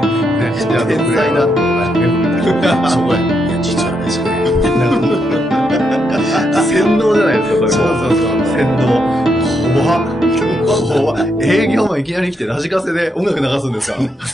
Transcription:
Already playing: A2 C3 E3 A3 C4
0.02 A2 E4
0.22 D4
0.41 E3 E4
0.60 A3
0.70 F4
0.79 C4
0.99 A3 E4
1.18 E3 A4
1.37 C3
1.56 F2 F4
1.95 F3 E4
2.14 A3
2.24 D4
2.33 C4
2.43 C4
2.53 A3
2.62 D4
2.72 F3 C4
2.91 C3
3.10 F2 E4
3.29 D4
3.48 F3 E4
3.68 A3
3.77 F4
3.87 C4
4.06 A3 E4
4.25 F3 A4
4.45 C3
4.64 D3 F4
5.02 A3 E4
5.22 D4
5.31 D4
5.41 D5
5.51 C4
5.60 D4
5.70 D4
5.79 A3 C4
5.99 F3
6.18 D3 E4
6.37 D4
6.56 A3 E4
6.76 D4
6.85 F4
6.95 D5
7.14 D4 E4
7.33 A3 A4
7.52 F3
7.72 E2 F4
8.10 E3 E4
8.29 A3
8.39 D4
8.48 B4
8.58 C4
8.68 A3
8.77 D4
8.87 E3 C4
9.06 B2
9.25 E2 E4
9.45 D4
9.64 E3 E4
9.83 A3
9.93 F4
10.02 B3
10.22 A3 E4
10.41 E3 A4
10.60 B2
10.79 A2 F4
11.18 E3 E4
11.37 A3
11.47 D4
11.57 C4
11.66 C4
11.76 A3

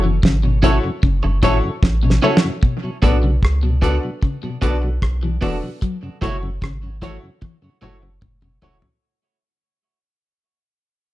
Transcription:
Already playing: F#1
0.04 F#2 C#3 E3
0.23 G#1 C#3, kick, snare
0.43 F#2 B2 C#3
0.62 B2 F#3 A3 C#4 E4 F#4 A4 C#5, kick, closed hi-hat
0.83 F#2 C#3, muted clean electric guitar stroke
1.03 F#1 C#3, kick
1.23 F#1 F#2 C#3, muted clean electric guitar stroke
1.42 G#1 A2 F#3 A3 C#4 E4 F#4 A4 C#5, kick, closed hi-hat
1.63 F#2 C#3 A4 C#5
1.83 A1, kick, snare
2.03 F#2 B2 C#3
2.10 snare
2.22 C#3 F#3 A3 C#4 E4 F#4 A4 C#5
2.37 snare
2.44 F#2 C#3
2.63 B2, kick
2.83 B2 F#3
3.02 B1 A2 A3 B3 D4 F#4 A4 B4 D5, kick, cross-stick, closed hi-hat
3.23 B2 C#3 F#3
3.43 C#2, kick, cross-stick
3.63 B2 F#3
3.82 C#3 A3 B3 D4 F#4 A4 B4 D5, kick, closed hi-hat
4.03 B2 F#3
4.22 C#3, kick
4.43 B2 F#3
4.62 B1 D3 A3 B3 D4 F#4 A4 B4 D5, kick, closed hi-hat
4.82 B2 F#3 A4 B4, muted clean electric guitar stroke
5.02 B1, kick, cross-stick
5.23 B2 E3 F#3
5.41 E1 E3 A3 B3 D4 F#4 A4 B4 D5, kick, open hi-hat
5.63 B2 F#3
5.82 F#3, kick, hi-hat pedal
6.03 F#2 C#3
6.21 F#1 B2 F#3 A3 E4 F#4 A4 C#5, kick, cross-stick, closed hi-hat
6.43 F#2 C#3
6.62 G#1 C#3, kick, cross-stick
6.83 F#2 C#3
7.02 E3 F#3 A3 E4 F#4 A4 C#5, kick, closed hi-hat
7.23 F#2 C#3
7.42 E3, kick, high tom
7.62 F#2 C#3
7.81 F#1 C#3 F#3 A3 E4 F#4 A4 C#5, mid tom
8.02 F#2 C#3 A4 C#5, muted clean electric guitar stroke
8.22 F#1 A2, kick, mid tom
8.42 F#2 B2 C#3, mid tom
8.62 E1 C#3 F#3 A3 E4 F#4 A4 C#5, floor tom
8.82 F#2 C#3, floor tom

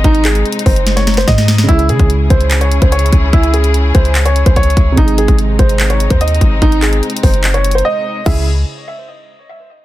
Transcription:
Already playing: C3 G#3 C4 D#4 G#4
0.04 G#1 D#4, kick, closed hi-hat
0.15 closed hi-hat
0.25 G#4, clap, closed hi-hat
0.35 closed hi-hat
0.46 closed hi-hat
0.52 closed hi-hat
0.59 closed hi-hat
0.66 F#1 C5, kick, open hi-hat
0.76 closed hi-hat
0.87 snare, closed hi-hat
0.96 C#5, snare, closed hi-hat
1.07 snare, closed hi-hat
1.14 C5, snare, closed hi-hat
1.21 closed hi-hat
1.28 G#2 D#5, kick, snare, closed hi-hat
1.38 snare
1.48 snare, closed hi-hat
1.58 snare
1.63 C#3 G#3
1.68 C#2 C#3 C#4 E4 G#4, kick, closed hi-hat
1.74 G#4
1.79 closed hi-hat
1.89 C#3 G#4, closed hi-hat
1.99 C#2, kick, closed hi-hat
2.10 closed hi-hat
2.30 C#2 C5, kick, closed hi-hat
2.41 closed hi-hat
2.51 clap, closed hi-hat
2.61 C#5, closed hi-hat
2.72 closed hi-hat
2.82 C#2 C5, kick, closed hi-hat
2.92 C#5, closed hi-hat
2.99 closed hi-hat
3.06 closed hi-hat
3.12 C#2, kick, closed hi-hat
3.33 C#2 E4, kick, closed hi-hat
3.43 closed hi-hat
3.54 G#4, closed hi-hat
3.64 closed hi-hat
3.74 closed hi-hat
3.95 C#2 C5, kick, closed hi-hat
4.05 closed hi-hat
4.15 clap, closed hi-hat
4.26 C#5, closed hi-hat
4.36 closed hi-hat
4.46 C#2 C5, kick, closed hi-hat
4.56 C#5, kick, closed hi-hat
4.63 closed hi-hat
4.70 closed hi-hat
4.77 C#2, kick, closed hi-hat
4.92 C3 G#3
4.97 G#1 G#3 C4 D#4, kick, closed hi-hat
5.03 G#4
5.08 closed hi-hat
5.18 G#4, closed hi-hat
5.28 G#1, kick, closed hi-hat
5.39 closed hi-hat
5.59 G#1 C5, kick, closed hi-hat
5.69 closed hi-hat
5.80 clap, closed hi-hat
5.90 C#5, closed hi-hat
6.00 closed hi-hat
6.10 D#2 C5, kick, closed hi-hat
6.21 D#5, closed hi-hat
6.28 closed hi-hat
6.35 closed hi-hat
6.41 G#1, kick, closed hi-hat
6.62 G#1 D#4, kick, closed hi-hat
6.72 closed hi-hat
6.82 G#4, clap, closed hi-hat
6.93 closed hi-hat
7.03 closed hi-hat
7.10 closed hi-hat
7.17 closed hi-hat
7.23 F#1 C5, kick, open hi-hat
7.34 closed hi-hat
7.44 clap, closed hi-hat
7.54 C#5, closed hi-hat
7.64 closed hi-hat
7.71 C5, closed hi-hat
7.78 closed hi-hat
7.85 D#5
8.26 C#2 C#3 G#3 C#4 E4 G#4 E5, kick, crash

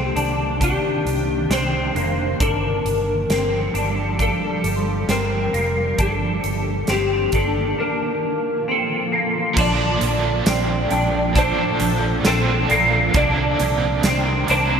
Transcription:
Already playing: C2 C3 D#3 A#3 C4 D4 A4 C5
0.05 G4
0.16 C2 D4 D5, closed hi-hat
0.61 D4 G4, kick, closed hi-hat
1.05 C2, closed hi-hat
1.50 C2 C4 C5, snare, closed hi-hat
1.95 F1 A#3, closed hi-hat
2.39 G1 F3 G3 D4 G4 A#4, kick, closed hi-hat
2.85 G1, closed hi-hat
3.30 G1 C4, snare, closed hi-hat
3.60 A4
3.74 G1 D4, closed hi-hat
4.19 D4 A4 F5, kick, closed hi-hat
4.48 A5
4.64 G1, closed hi-hat
4.76 C6
5.08 G1 C4 A#4, snare, closed hi-hat
5.53 F1 A#3, closed hi-hat
5.97 G1 D#3 A#3 D4 G4 A4, kick, closed hi-hat
6.44 G1, closed hi-hat
6.87 G1 C4, snare, closed hi-hat
6.91 G4
7.32 G1 D4 A4, kick, closed hi-hat
7.77 D3 F3 D4 F4 A#4
8.68 C4 A4
9.12 A#3 A5
9.41 C6
9.54 A#1 A#2 F3 D4 A4 C6, kick, crash
9.60 A3 D4 D5
10.01 A#1, closed hi-hat
10.46 A#1 C4, snare, closed hi-hat, tambourine
10.89 A#1 D4 G5, closed hi-hat
11.33 A#2 F3 A3 D4, kick, closed hi-hat
11.38 D4 C5
11.80 A#1, closed hi-hat
12.23 A#1 A#2 F3 C4, snare, closed hi-hat, tambourine
12.27 A3 D4 A4
12.68 A#1 A#3 D5, closed hi-hat
13.14 C2 C3 D#3 A#3 C4 D4 A#4 D5, kick, closed hi-hat
13.60 C2, closed hi-hat
14.03 C2 C4, snare, closed hi-hat, tambourine
14.47 C2 A#3 D4, closed hi-hat
14.51 D#3 C5

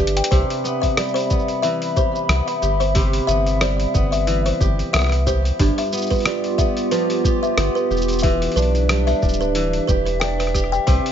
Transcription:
Already playing: E3 G3 D4 G4 E5
0.00 G1 G4
0.07 closed hi-hat
0.17 G5, closed hi-hat
0.24 closed hi-hat
0.31 C2 C3 G4 C5 E5 B5, kick, open hi-hat, shaker
0.50 open hi-hat, shaker
0.64 B3, shaker
0.82 E5, kick, open hi-hat, shaker
0.97 G3, cross-stick, open hi-hat, shaker
1.08 shaker
1.14 C5, open hi-hat, shaker
1.19 shaker
1.23 shaker
1.30 B3, kick, shaker
1.39 shaker
1.48 open hi-hat, shaker
1.62 E3 E5, open hi-hat, shaker
1.82 open hi-hat, shaker
1.96 G4 C5, kick, shaker
2.15 shaker
2.29 C2 B3, cross-stick, open hi-hat, shaker
2.47 E5, open hi-hat, shaker
2.62 G1 G4, shaker
2.80 C5, open hi-hat, shaker
2.95 C3 G4, kick, open hi-hat, shaker
3.13 open hi-hat, shaker
3.27 G1 B3 E5, shaker
3.46 open hi-hat, shaker
3.61 G3 C5, cross-stick, open hi-hat, shaker
3.80 open hi-hat, shaker
3.94 G1 B3, kick, shaker
4.12 E5, open hi-hat, shaker
4.27 E3, open hi-hat, shaker
4.46 C5, open hi-hat, shaker
4.60 G1 G4, kick, shaker
4.79 open hi-hat, shaker
4.93 C2 B3 E5, cross-stick, open hi-hat, shaker
4.96 cross-stick
4.99 cross-stick
5.02 cross-stick
5.04 cross-stick
5.07 cross-stick
5.10 cross-stick
5.12 cross-stick, open hi-hat, shaker
5.27 G4 C5, kick, shaker
5.45 open hi-hat, shaker
5.59 G1 G2 B3 F4 G4, kick, open hi-hat, shaker
5.78 E5, open hi-hat, shaker
5.81 shaker
5.82 shaker
5.84 shaker
5.87 shaker
5.89 shaker
5.91 B3, shaker
5.93 shaker
5.97 shaker
6.02 shaker
6.10 B4, kick, open hi-hat, shaker
6.15 shaker
6.18 open hi-hat, shaker
6.22 G3, cross-stick, open hi-hat, shaker
6.26 shaker
6.44 open hi-hat, shaker
6.58 B3 E5, kick, shaker
6.77 open hi-hat, shaker
6.91 F3 B4, open hi-hat, shaker
7.10 open hi-hat, shaker
7.25 G4, kick, shaker
7.43 E5, shaker
7.57 G1 B3, cross-stick, open hi-hat, shaker
7.75 B4, shaker
7.90 E1 G4, shaker
7.97 shaker
8.01 shaker
8.08 open hi-hat, shaker
8.12 shaker
8.19 E5, shaker
8.23 E3 D4 G4 E5, kick, open hi-hat
8.42 open hi-hat, shaker
8.52 open hi-hat
8.56 B1 D4 B4, shaker
8.62 open hi-hat
8.75 open hi-hat, shaker
8.89 G3, cross-stick, open hi-hat, shaker
9.07 E5, open hi-hat, shaker
9.22 D1 D4, kick, shaker
9.29 shaker
9.33 shaker
9.41 B4, shaker
9.55 E3, open hi-hat, shaker
9.73 open hi-hat
9.88 E1 G4 B4, kick, shaker
10.06 B4, open hi-hat, shaker
10.20 D4 G5, cross-stick, open hi-hat, shaker
10.39 B4, cross-stick, open hi-hat, shaker
10.47 cross-stick
10.54 G4, kick, cross-stick, shaker
10.64 cross-stick
10.72 G5, shaker
10.87 C2 C3 G4 C5 B5, kick, open hi-hat, shaker
11.06 open hi-hat, shaker

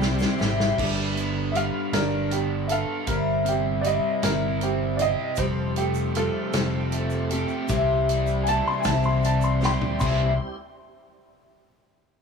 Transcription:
Already playing: C2 C3 G3 C4 E4 G4 C5
0.01 C4, snare, shaker
0.19 C4 E4 C5, snare, shaker
0.24 G3
0.38 G#1 G3 C4 G4, snare, shaker
0.43 E4 C5
0.60 snare
0.78 G1 G3 D4 A4 B4, kick, crash
1.16 B3, closed hi-hat
1.52 G3 E5, closed hi-hat
1.56 D4 A4 B4 F5
1.93 G1 G3 D4 A#4, snare, closed hi-hat
2.31 B3 G4, closed hi-hat
2.67 B4 E5, closed hi-hat
2.71 D4 A4 F5
3.07 G1 G3 C4 E4 A#4 C5, kick, closed hi-hat
3.45 C4 G4, closed hi-hat
3.81 G3 C4 D5, closed hi-hat
3.85 E4 C5 D#5
4.22 G1 G3 C4 E4 A#4 C5, snare, closed hi-hat
4.61 C4 G4, closed hi-hat
4.97 E4 G4 C5 D5, closed hi-hat
5.02 C4 D#5
5.36 F1 F3 G3 A3 C4 F4 G4 A4 C5, kick, closed hi-hat, shaker
5.76 A3 G4, closed hi-hat
5.95 shaker
6.15 F3 G3 C4 F4 G4 A4, closed hi-hat
6.53 F1 F3 G3 C4 G4 A4, snare, closed hi-hat, shaker
6.92 A3, closed hi-hat, shaker
7.10 shaker
7.30 C4 G4 A4, closed hi-hat
7.48 shaker
7.68 C2 C3 E3 G3 C4 E4 G4 C5, kick, closed hi-hat, shaker
8.09 G3, closed hi-hat
8.27 shaker
8.44 E3 G3 C4 G#5, closed hi-hat
8.48 E4 C5 A5
8.68 C6
8.80 G#5, shaker
8.85 C2 C3 E3 G3 C4 E4 C5 A5, kick, snare, closed hi-hat
9.03 C6, shaker
9.23 G3 A5, closed hi-hat, shaker
9.41 C6, shaker
9.61 G3 C4 E4 G4 C5, snare, shaker
9.65 G5 C6
9.81 floor tom
10.00 C2 C3 E3 G3 C4 E4 C5 C6, kick, crash, shaker
10.04 G3 C4 E4 G4

